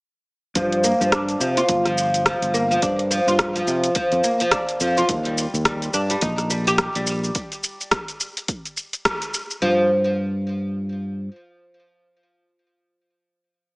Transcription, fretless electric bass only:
0, 0, Header, 1, 2, 480
1, 0, Start_track
1, 0, Key_signature, -2, "minor"
1, 0, Tempo, 566038
1, 476, Time_signature, 4, 2, 24, 8
1, 11664, End_track
2, 0, Start_track
2, 0, Title_t, "Fretless electric bass"
2, 0, Program_c, 0, 35
2, 473, Note_on_c, 0, 43, 89
2, 780, Note_off_c, 0, 43, 0
2, 855, Note_on_c, 0, 43, 72
2, 1142, Note_off_c, 0, 43, 0
2, 1187, Note_on_c, 0, 48, 83
2, 1366, Note_off_c, 0, 48, 0
2, 1434, Note_on_c, 0, 31, 83
2, 1981, Note_off_c, 0, 31, 0
2, 2054, Note_on_c, 0, 31, 85
2, 2341, Note_off_c, 0, 31, 0
2, 2397, Note_on_c, 0, 43, 93
2, 2702, Note_off_c, 0, 43, 0
2, 2774, Note_on_c, 0, 43, 72
2, 3061, Note_off_c, 0, 43, 0
2, 3116, Note_on_c, 0, 48, 85
2, 3291, Note_off_c, 0, 48, 0
2, 3497, Note_on_c, 0, 41, 102
2, 3562, Note_off_c, 0, 41, 0
2, 4076, Note_on_c, 0, 41, 91
2, 4251, Note_off_c, 0, 41, 0
2, 4318, Note_on_c, 0, 39, 89
2, 4623, Note_off_c, 0, 39, 0
2, 4696, Note_on_c, 0, 39, 78
2, 4982, Note_off_c, 0, 39, 0
2, 5038, Note_on_c, 0, 43, 85
2, 5211, Note_off_c, 0, 43, 0
2, 5277, Note_on_c, 0, 34, 82
2, 5822, Note_off_c, 0, 34, 0
2, 5900, Note_on_c, 0, 34, 83
2, 6184, Note_off_c, 0, 34, 0
2, 8160, Note_on_c, 0, 43, 87
2, 9564, Note_off_c, 0, 43, 0
2, 11664, End_track
0, 0, End_of_file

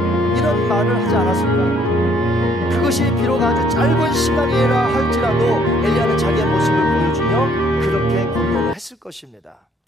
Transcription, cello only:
0, 0, Header, 1, 2, 480
1, 0, Start_track
1, 0, Tempo, 382897
1, 875, Time_signature, 7, 2, 24, 8
1, 10946, End_track
2, 0, Start_track
2, 0, Title_t, "Cello"
2, 0, Program_c, 0, 42
2, 0, Note_on_c, 0, 41, 86
2, 313, Note_off_c, 0, 41, 0
2, 393, Note_on_c, 0, 46, 74
2, 799, Note_off_c, 0, 46, 0
2, 885, Note_on_c, 0, 46, 87
2, 1286, Note_off_c, 0, 46, 0
2, 1356, Note_on_c, 0, 41, 76
2, 1761, Note_off_c, 0, 41, 0
2, 1837, Note_on_c, 0, 46, 84
2, 2241, Note_off_c, 0, 46, 0
2, 2323, Note_on_c, 0, 41, 87
2, 2722, Note_off_c, 0, 41, 0
2, 2785, Note_on_c, 0, 46, 75
2, 3191, Note_off_c, 0, 46, 0
2, 3261, Note_on_c, 0, 41, 89
2, 3669, Note_off_c, 0, 41, 0
2, 3752, Note_on_c, 0, 46, 77
2, 4154, Note_off_c, 0, 46, 0
2, 4237, Note_on_c, 0, 39, 78
2, 4637, Note_off_c, 0, 39, 0
2, 4716, Note_on_c, 0, 46, 89
2, 5114, Note_off_c, 0, 46, 0
2, 5189, Note_on_c, 0, 39, 87
2, 5586, Note_off_c, 0, 39, 0
2, 5662, Note_on_c, 0, 46, 89
2, 6061, Note_off_c, 0, 46, 0
2, 6142, Note_on_c, 0, 39, 76
2, 6542, Note_off_c, 0, 39, 0
2, 6622, Note_on_c, 0, 46, 85
2, 7021, Note_off_c, 0, 46, 0
2, 7104, Note_on_c, 0, 39, 77
2, 7502, Note_off_c, 0, 39, 0
2, 7581, Note_on_c, 0, 39, 83
2, 7981, Note_off_c, 0, 39, 0
2, 8062, Note_on_c, 0, 46, 80
2, 8463, Note_off_c, 0, 46, 0
2, 8547, Note_on_c, 0, 39, 84
2, 8946, Note_off_c, 0, 39, 0
2, 9023, Note_on_c, 0, 46, 81
2, 9424, Note_off_c, 0, 46, 0
2, 9497, Note_on_c, 0, 39, 75
2, 9902, Note_off_c, 0, 39, 0
2, 9984, Note_on_c, 0, 46, 87
2, 10389, Note_off_c, 0, 46, 0
2, 10467, Note_on_c, 0, 39, 74
2, 10872, Note_off_c, 0, 39, 0
2, 10946, End_track
0, 0, End_of_file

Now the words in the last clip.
이런 말을 하지 않았을까요? 그것이 비록 아주 짧은 시간이라 할지라도 엘리야는 자기의 모습을 보여주며 그렇게 권면을 했을 것입니다.